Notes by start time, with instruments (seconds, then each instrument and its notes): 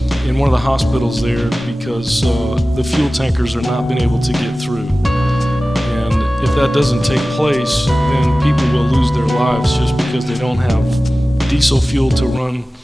Already playing: upright bass B1, tine electric piano B2 A3 D4 C#5
0.11 snare, clap, closed hi-hat
0.46 kick
0.79 tine electric piano B2 A3 D4, kick, closed hi-hat
0.83 tine electric piano C#5
1.01 muted upright bass stroke
1.17 upright bass A1, closed hi-hat
1.36 snare
1.52 snare, clap, closed hi-hat
2.07 upright bass A1
2.21 upright bass D2, tine electric piano D3 B3 F#4, kick, closed hi-hat
2.25 tine electric piano E5
2.58 kick, closed hi-hat
2.93 snare, clap, closed hi-hat
3.29 kick
3.61 tine electric piano D3 B3 F#4, snare, closed hi-hat
3.65 tine electric piano F#5
3.84 muted upright bass stroke
4.00 upright bass B1, kick, closed hi-hat
4.34 snare, clap, closed hi-hat
4.89 upright bass F#1
5.02 upright bass B1, tine electric piano B2 A3 D4, tenor saxophone C#5, kick, closed hi-hat
5.07 tine electric piano B4
5.40 shaker
5.61 tenor saxophone D5
5.76 snare, clap, closed hi-hat
6.10 tenor saxophone C#5, kick, shaker
6.44 tine electric piano B2 A3 D4, tenor saxophone C#5, kick, closed hi-hat
6.48 tine electric piano B4
6.66 muted upright bass stroke
6.81 upright bass A1, tenor saxophone D5, closed hi-hat, shaker
7.01 snare
7.17 snare, clap, closed hi-hat
7.53 shaker
7.72 upright bass A1
7.86 upright bass D2, tine electric piano D3 B3 F#4, tenor saxophone B4, kick, closed hi-hat
7.90 tine electric piano E5
8.23 kick, shaker
8.42 tenor saxophone C#5
8.58 snare, clap, closed hi-hat
8.92 tenor saxophone B4, kick, shaker
9.25 tine electric piano D3 B3 F#4, tenor saxophone B4, snare, closed hi-hat
9.30 tine electric piano F#5
9.48 muted upright bass stroke
9.64 upright bass B1, tenor saxophone A4, kick, closed hi-hat, shaker
9.99 snare, clap, closed hi-hat
10.35 shaker
10.54 upright bass F#1
10.67 upright bass B1, tine electric piano B2 A3 D4, kick, closed hi-hat
10.71 tine electric piano C#5
11.05 shaker
11.40 snare, clap, closed hi-hat
11.76 kick, shaker
12.09 tine electric piano B2 A3 D4, kick, closed hi-hat
12.13 tine electric piano C#5
12.31 muted upright bass stroke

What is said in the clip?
in one of the hospitals there because uh, the fuel tankers are not been able to get through. And if that doesn't take place, then people will lose their lives just because they don't have diesel fuel to run